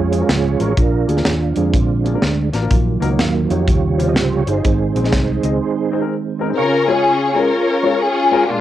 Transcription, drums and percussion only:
0, 0, Header, 1, 2, 480
1, 0, Start_track
1, 0, Key_signature, -5, "major"
1, 0, Tempo, 482315
1, 768, Time_signature, 4, 2, 24, 8
1, 8561, End_track
2, 0, Start_track
2, 0, Title_t, "Drums"
2, 125, Note_on_c, 9, 42, 65
2, 225, Note_off_c, 9, 42, 0
2, 290, Note_on_c, 9, 38, 101
2, 294, Note_on_c, 9, 42, 83
2, 390, Note_off_c, 9, 38, 0
2, 393, Note_off_c, 9, 42, 0
2, 597, Note_on_c, 9, 42, 67
2, 696, Note_off_c, 9, 42, 0
2, 768, Note_on_c, 9, 42, 80
2, 770, Note_on_c, 9, 36, 86
2, 868, Note_off_c, 9, 42, 0
2, 869, Note_off_c, 9, 36, 0
2, 1084, Note_on_c, 9, 42, 59
2, 1165, Note_on_c, 9, 38, 32
2, 1184, Note_off_c, 9, 42, 0
2, 1245, Note_on_c, 9, 42, 67
2, 1246, Note_off_c, 9, 38, 0
2, 1246, Note_on_c, 9, 38, 98
2, 1345, Note_off_c, 9, 42, 0
2, 1346, Note_off_c, 9, 38, 0
2, 1551, Note_on_c, 9, 42, 61
2, 1650, Note_off_c, 9, 42, 0
2, 1728, Note_on_c, 9, 36, 89
2, 1735, Note_on_c, 9, 42, 76
2, 1828, Note_off_c, 9, 36, 0
2, 1835, Note_off_c, 9, 42, 0
2, 2049, Note_on_c, 9, 42, 61
2, 2148, Note_off_c, 9, 42, 0
2, 2211, Note_on_c, 9, 38, 91
2, 2215, Note_on_c, 9, 42, 80
2, 2311, Note_off_c, 9, 38, 0
2, 2315, Note_off_c, 9, 42, 0
2, 2524, Note_on_c, 9, 42, 72
2, 2530, Note_on_c, 9, 38, 29
2, 2624, Note_off_c, 9, 42, 0
2, 2630, Note_off_c, 9, 38, 0
2, 2695, Note_on_c, 9, 42, 85
2, 2697, Note_on_c, 9, 36, 85
2, 2795, Note_off_c, 9, 42, 0
2, 2797, Note_off_c, 9, 36, 0
2, 3010, Note_on_c, 9, 42, 54
2, 3110, Note_off_c, 9, 42, 0
2, 3177, Note_on_c, 9, 42, 65
2, 3178, Note_on_c, 9, 38, 95
2, 3277, Note_off_c, 9, 38, 0
2, 3277, Note_off_c, 9, 42, 0
2, 3488, Note_on_c, 9, 42, 57
2, 3587, Note_off_c, 9, 42, 0
2, 3658, Note_on_c, 9, 36, 91
2, 3667, Note_on_c, 9, 42, 78
2, 3757, Note_off_c, 9, 36, 0
2, 3766, Note_off_c, 9, 42, 0
2, 3975, Note_on_c, 9, 42, 63
2, 4075, Note_off_c, 9, 42, 0
2, 4138, Note_on_c, 9, 38, 97
2, 4142, Note_on_c, 9, 42, 78
2, 4237, Note_off_c, 9, 38, 0
2, 4241, Note_off_c, 9, 42, 0
2, 4449, Note_on_c, 9, 42, 68
2, 4548, Note_off_c, 9, 42, 0
2, 4622, Note_on_c, 9, 42, 78
2, 4624, Note_on_c, 9, 36, 81
2, 4721, Note_off_c, 9, 42, 0
2, 4723, Note_off_c, 9, 36, 0
2, 4935, Note_on_c, 9, 42, 58
2, 5019, Note_on_c, 9, 38, 36
2, 5035, Note_off_c, 9, 42, 0
2, 5100, Note_on_c, 9, 42, 73
2, 5101, Note_off_c, 9, 38, 0
2, 5101, Note_on_c, 9, 36, 70
2, 5101, Note_on_c, 9, 38, 90
2, 5200, Note_off_c, 9, 42, 0
2, 5201, Note_off_c, 9, 36, 0
2, 5201, Note_off_c, 9, 38, 0
2, 5408, Note_on_c, 9, 42, 62
2, 5508, Note_off_c, 9, 42, 0
2, 8561, End_track
0, 0, End_of_file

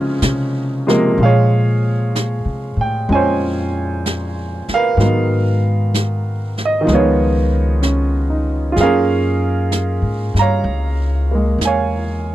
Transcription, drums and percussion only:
0, 0, Header, 1, 2, 480
1, 0, Start_track
1, 0, Key_signature, -5, "minor"
1, 0, Tempo, 956938
1, 593, Time_signature, 4, 2, 24, 8
1, 2025, Tempo, 944882
1, 6243, End_track
2, 0, Start_track
2, 0, Title_t, "Drums"
2, 111, Note_on_c, 9, 38, 52
2, 111, Note_on_c, 9, 44, 58
2, 161, Note_off_c, 9, 38, 0
2, 161, Note_off_c, 9, 44, 0
2, 444, Note_on_c, 9, 38, 32
2, 494, Note_off_c, 9, 38, 0
2, 602, Note_on_c, 9, 25, 36
2, 1081, Note_off_c, 9, 25, 0
2, 1081, Note_on_c, 9, 25, 31
2, 1081, Note_on_c, 9, 38, 39
2, 1081, Note_on_c, 9, 44, 45
2, 1131, Note_off_c, 9, 38, 0
2, 1131, Note_off_c, 9, 44, 0
2, 1557, Note_off_c, 9, 25, 0
2, 1557, Note_on_c, 9, 25, 33
2, 2035, Note_off_c, 9, 25, 0
2, 2035, Note_on_c, 9, 25, 32
2, 2035, Note_on_c, 9, 38, 37
2, 2035, Note_on_c, 9, 44, 44
2, 2086, Note_off_c, 9, 38, 0
2, 2086, Note_off_c, 9, 44, 0
2, 2352, Note_on_c, 9, 38, 23
2, 2403, Note_off_c, 9, 38, 0
2, 2512, Note_off_c, 9, 25, 0
2, 2512, Note_on_c, 9, 25, 32
2, 2512, Note_on_c, 9, 38, 22
2, 2562, Note_off_c, 9, 38, 0
2, 2993, Note_off_c, 9, 25, 0
2, 2993, Note_on_c, 9, 25, 26
2, 2993, Note_on_c, 9, 38, 38
2, 2993, Note_on_c, 9, 44, 53
2, 3044, Note_off_c, 9, 38, 0
2, 3044, Note_off_c, 9, 44, 0
2, 3313, Note_on_c, 9, 38, 25
2, 3364, Note_off_c, 9, 38, 0
2, 3468, Note_off_c, 9, 25, 0
2, 3468, Note_on_c, 9, 25, 29
2, 3468, Note_on_c, 9, 38, 26
2, 3519, Note_off_c, 9, 38, 0
2, 3950, Note_off_c, 9, 25, 0
2, 3950, Note_on_c, 9, 25, 27
2, 3950, Note_on_c, 9, 38, 41
2, 3950, Note_on_c, 9, 44, 44
2, 4000, Note_off_c, 9, 38, 0
2, 4000, Note_off_c, 9, 44, 0
2, 4426, Note_off_c, 9, 25, 0
2, 4426, Note_on_c, 9, 25, 33
2, 4426, Note_on_c, 9, 38, 26
2, 4477, Note_off_c, 9, 38, 0
2, 4910, Note_off_c, 9, 25, 0
2, 4910, Note_on_c, 9, 25, 35
2, 4910, Note_on_c, 9, 38, 38
2, 4910, Note_on_c, 9, 44, 44
2, 4961, Note_off_c, 9, 38, 0
2, 4961, Note_off_c, 9, 44, 0
2, 5235, Note_on_c, 9, 38, 23
2, 5286, Note_off_c, 9, 38, 0
2, 5393, Note_off_c, 9, 25, 0
2, 5393, Note_on_c, 9, 25, 31
2, 5872, Note_off_c, 9, 25, 0
2, 5872, Note_on_c, 9, 25, 35
2, 5872, Note_on_c, 9, 38, 43
2, 5872, Note_on_c, 9, 44, 53
2, 5923, Note_off_c, 9, 38, 0
2, 5923, Note_off_c, 9, 44, 0
2, 6243, Note_off_c, 9, 25, 0
2, 6243, End_track
0, 0, End_of_file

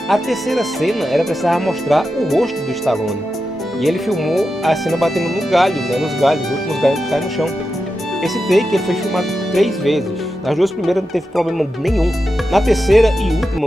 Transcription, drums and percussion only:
0, 0, Header, 1, 2, 480
1, 0, Start_track
1, 0, Tempo, 517241
1, 1421, Time_signature, 4, 2, 24, 8
1, 12603, End_track
2, 0, Start_track
2, 0, Title_t, "Drums"
2, 219, Note_on_c, 9, 82, 58
2, 312, Note_off_c, 9, 82, 0
2, 458, Note_on_c, 9, 82, 43
2, 551, Note_off_c, 9, 82, 0
2, 699, Note_on_c, 9, 82, 57
2, 791, Note_off_c, 9, 82, 0
2, 817, Note_on_c, 9, 82, 27
2, 910, Note_off_c, 9, 82, 0
2, 938, Note_on_c, 9, 82, 42
2, 1030, Note_off_c, 9, 82, 0
2, 1176, Note_on_c, 9, 82, 62
2, 1269, Note_off_c, 9, 82, 0
2, 1417, Note_on_c, 9, 82, 42
2, 1509, Note_off_c, 9, 82, 0
2, 1657, Note_on_c, 9, 82, 64
2, 1750, Note_off_c, 9, 82, 0
2, 1898, Note_on_c, 9, 82, 38
2, 1991, Note_off_c, 9, 82, 0
2, 2136, Note_on_c, 9, 82, 58
2, 2229, Note_off_c, 9, 82, 0
2, 2376, Note_on_c, 9, 82, 44
2, 2469, Note_off_c, 9, 82, 0
2, 2617, Note_on_c, 9, 82, 62
2, 2710, Note_off_c, 9, 82, 0
2, 2736, Note_on_c, 9, 82, 28
2, 2829, Note_off_c, 9, 82, 0
2, 2858, Note_on_c, 9, 82, 42
2, 2950, Note_off_c, 9, 82, 0
2, 3096, Note_on_c, 9, 82, 56
2, 3189, Note_off_c, 9, 82, 0
2, 3338, Note_on_c, 9, 82, 42
2, 3431, Note_off_c, 9, 82, 0
2, 3577, Note_on_c, 9, 82, 62
2, 3670, Note_off_c, 9, 82, 0
2, 3818, Note_on_c, 9, 82, 38
2, 3911, Note_off_c, 9, 82, 0
2, 4057, Note_on_c, 9, 82, 58
2, 4150, Note_off_c, 9, 82, 0
2, 4298, Note_on_c, 9, 82, 42
2, 4391, Note_off_c, 9, 82, 0
2, 4538, Note_on_c, 9, 82, 62
2, 4631, Note_off_c, 9, 82, 0
2, 4658, Note_on_c, 9, 82, 26
2, 4751, Note_off_c, 9, 82, 0
2, 4777, Note_on_c, 9, 82, 40
2, 4870, Note_off_c, 9, 82, 0
2, 5017, Note_on_c, 9, 82, 59
2, 5110, Note_off_c, 9, 82, 0
2, 5256, Note_on_c, 9, 82, 39
2, 5349, Note_off_c, 9, 82, 0
2, 5496, Note_on_c, 9, 82, 60
2, 5589, Note_off_c, 9, 82, 0
2, 5737, Note_on_c, 9, 82, 38
2, 5830, Note_off_c, 9, 82, 0
2, 5973, Note_on_c, 9, 82, 54
2, 6066, Note_off_c, 9, 82, 0
2, 6214, Note_on_c, 9, 82, 39
2, 6306, Note_off_c, 9, 82, 0
2, 6456, Note_on_c, 9, 82, 58
2, 6549, Note_off_c, 9, 82, 0
2, 6577, Note_on_c, 9, 82, 26
2, 6670, Note_off_c, 9, 82, 0
2, 6696, Note_on_c, 9, 82, 37
2, 6789, Note_off_c, 9, 82, 0
2, 6935, Note_on_c, 9, 82, 59
2, 7028, Note_off_c, 9, 82, 0
2, 7177, Note_on_c, 9, 82, 41
2, 7270, Note_off_c, 9, 82, 0
2, 7417, Note_on_c, 9, 82, 62
2, 7510, Note_off_c, 9, 82, 0
2, 7657, Note_on_c, 9, 82, 38
2, 7750, Note_off_c, 9, 82, 0
2, 7898, Note_on_c, 9, 82, 56
2, 7990, Note_off_c, 9, 82, 0
2, 8138, Note_on_c, 9, 82, 40
2, 8231, Note_off_c, 9, 82, 0
2, 8378, Note_on_c, 9, 82, 62
2, 8470, Note_off_c, 9, 82, 0
2, 8498, Note_on_c, 9, 82, 26
2, 8591, Note_off_c, 9, 82, 0
2, 8619, Note_on_c, 9, 82, 42
2, 8712, Note_off_c, 9, 82, 0
2, 8859, Note_on_c, 9, 82, 57
2, 8951, Note_off_c, 9, 82, 0
2, 11019, Note_on_c, 9, 36, 107
2, 11020, Note_on_c, 9, 82, 45
2, 11112, Note_off_c, 9, 36, 0
2, 11113, Note_off_c, 9, 82, 0
2, 11260, Note_on_c, 9, 82, 66
2, 11353, Note_off_c, 9, 82, 0
2, 11499, Note_on_c, 9, 36, 99
2, 11499, Note_on_c, 9, 37, 98
2, 11499, Note_on_c, 9, 82, 41
2, 11592, Note_off_c, 9, 36, 0
2, 11592, Note_off_c, 9, 37, 0
2, 11592, Note_off_c, 9, 82, 0
2, 11738, Note_on_c, 9, 82, 59
2, 11831, Note_off_c, 9, 82, 0
2, 11979, Note_on_c, 9, 36, 97
2, 11981, Note_on_c, 9, 82, 47
2, 12072, Note_off_c, 9, 36, 0
2, 12074, Note_off_c, 9, 82, 0
2, 12222, Note_on_c, 9, 82, 67
2, 12315, Note_off_c, 9, 82, 0
2, 12342, Note_on_c, 9, 82, 29
2, 12435, Note_off_c, 9, 82, 0
2, 12460, Note_on_c, 9, 36, 104
2, 12462, Note_on_c, 9, 37, 101
2, 12462, Note_on_c, 9, 82, 41
2, 12553, Note_off_c, 9, 36, 0
2, 12554, Note_off_c, 9, 37, 0
2, 12554, Note_off_c, 9, 82, 0
2, 12603, End_track
0, 0, End_of_file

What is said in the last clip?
a terceira cena era precisar mostrar o rosto do Stallone. E ele filmou a cena batendo no galho, né, nos galhos, os últimos galhos caem no chão. Esse take ele foi filmado três vezes. Nas duas primeiras não teve problema nenhum. Na terceira e última,